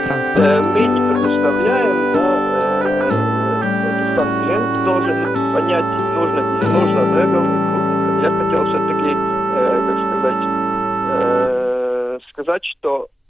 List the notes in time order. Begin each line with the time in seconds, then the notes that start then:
Already playing: D3 A3 C4 G4 F#5
0.37 G2 B3 G4 A4
0.79 B3
1.15 C#5
1.23 D4 B4
1.67 G4
2.14 D4 A4
2.61 G4
2.81 B4
2.85 G4
3.01 B4
3.08 A2 G3 C#4 A4
3.61 G3 G4
4.18 C#4 F#4
4.75 G4
5.05 G4
5.25 B4
5.35 C#4 A4
5.99 G4
6.61 A2 G3 C#4 B4
6.66 A2 E3 A4
6.70 G3 C#4
6.76 G4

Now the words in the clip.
транспортных э, средств? Мы не предоставляем, да, э, это сам клиент должен понять, нужно, не нужно, но я, я хотел все-таки, э, как сказать, э, сказать, что